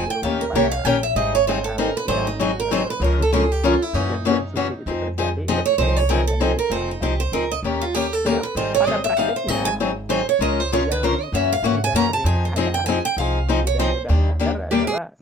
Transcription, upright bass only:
0.22 D#2
0.53 C2
0.85 A#1
1.15 G#1
2.08 G#1
3.00 C#2
3.93 F#2
4.86 F2
5.78 C2
6.70 F1
7.01 C2
7.32 C#2
7.63 D#2
8.55 G#1
9.47 G#1
10.39 C#2
11.32 F#2
11.62 G#2
11.93 F#2
12.24 F2
13.17 C2
14.09 D#2

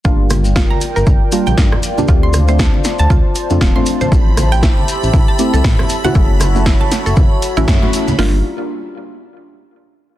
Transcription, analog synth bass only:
0.05 G1
0.96 G1
1.07 G1
1.47 A#1
1.58 G2
2.08 D2
3.00 D2
3.10 D2
3.50 F2
3.61 D1
4.12 A1
5.03 A1
5.13 A1
5.54 C2
5.64 A2
6.15 F#1
7.06 F#1
7.17 F#1
7.57 A1
7.68 F#2
8.19 G1

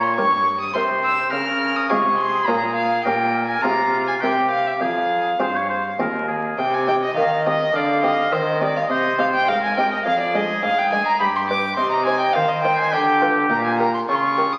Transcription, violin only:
0.03 C6
0.16 C#6
0.60 D#6
0.74 C6
1.04 E6
1.32 F6
1.76 D#6
1.90 C#6
2.18 C6
2.47 A#5
2.75 F5
3.04 G5
3.47 G#5
3.62 A#5
4.07 G#5
4.21 G5
4.51 F5
4.67 E5
4.80 F5
6.58 G5
6.74 G#5
6.88 G5
7.04 D#5
7.17 F5
7.45 D#5
7.75 D5
8.03 D#5
8.33 C5
8.62 D5
8.76 F5
8.90 D#5
9.19 F5
9.34 G5
9.48 F5
9.64 G#5
9.77 G5
9.92 D#5
10.05 F5
10.20 D5
10.36 D#5
10.65 F5
10.79 G5
10.93 G#5
11.07 A#5
11.20 B5
11.35 C6
11.49 D6
11.76 C6
11.91 A#5
12.06 G#5
12.20 G5
12.33 F5
12.48 D#5
12.63 G5
12.79 G#5
12.92 G5
13.50 A#5
13.65 G#5
13.79 A#5
13.94 C6
14.08 C#6
14.15 C6
14.22 C#6
14.53 D#6

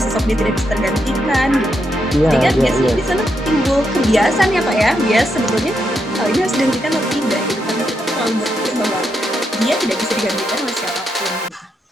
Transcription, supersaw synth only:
0.10 G3 C4 D#4 A#4 D#5
0.38 G3 C4 D#4 A#4 C5
0.87 G3 C4 D#4 A#4 C5
1.06 G3 C4 D#4 A#4 C5
1.34 F3 C4 D#4 A4 C5
1.64 F3 C4 D#4 A4 D#5
1.92 F3 C4 D#4 A4 C5
2.41 F3 C4 D#4 A4 C5
2.60 F3 C4 D#4 A4 C5
2.88 G3 C4 D#4 A#4 C5
3.18 G3 C4 D#4 A#4 D#5
3.46 G3 C4 D#4 A#4 C5
3.95 G3 C4 D#4 A#4 C5
4.14 G3 C4 D#4 A#4 C5
4.42 G3 A#3 F4 A4 C5
4.72 G3 A#3 F4 A4 F5
5.00 G3 A#3 F4 A4 C5
5.49 G3 A#3 F4 A4 C5
5.68 G3 A#3 F4 A4 C5
5.96 G3 C4 D#4 A#4 C5
6.26 G3 C4 D#4 A#4 D#5
6.54 G3 C4 D#4 A#4 C5
7.03 G3 C4 D#4 A#4 C5
7.22 G3 C4 D#4 A#4 C5
7.50 F3 C4 D#4 A4 C5
7.80 F3 C4 D#4 A4 D#5
8.08 F3 C4 D#4 A4 C5
8.56 F3 C4 D#4 A4 C5
8.76 F3 C4 D#4 A4 C5
9.04 G3 C4 D#4 A#4 C5
9.33 G3 C4 D#4 A#4 D#5
9.61 G3 C4 D#4 A#4 C5
10.10 G3 C4 D#4 A#4 C5
10.30 G3 C4 D#4 A#4 C5
10.58 G3 A#3 F4 A4 C5
10.87 G3 A#3 F4 A4 F5
11.15 G3 A#3 F4 A4 C5

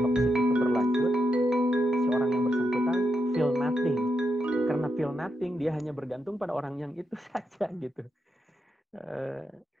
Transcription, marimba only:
Already playing: B3
0.16 G#4
0.35 B3
0.56 F#4
0.75 B3
0.94 G#4
1.14 B3
1.33 B4
1.52 B3
1.73 G#4
1.93 B3
2.12 G#4
2.32 B3
2.53 F#4
2.73 B3
2.93 G#4
3.14 B3
3.34 B4
3.55 B3
3.77 G#4
3.97 B3
4.19 G#4
4.40 B3 D#4
4.48 F#4
4.52 B4

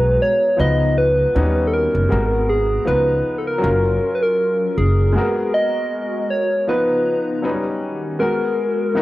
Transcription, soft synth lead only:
Already playing: B4
0.22 C#5
0.60 D#5
0.98 B4
1.67 A4
1.74 A#4
2.49 G#4
2.87 B4
3.38 A4
3.47 A#4
4.15 B4
4.23 A#4
4.78 G#4
5.54 D#5
6.30 C#5
6.69 B4
8.20 A#4

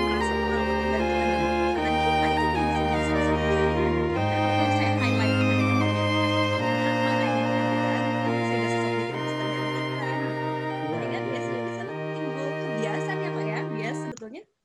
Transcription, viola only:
Already playing: F4
0.20 G4
1.00 F4
1.40 F4
1.78 D#4
2.55 D#4
3.35 G4
3.77 F4
4.17 D#4
4.59 D4
5.00 C4
5.80 D#4
6.62 D4
8.26 F4
9.16 D#4
10.03 D#4
10.92 F4
11.87 G4

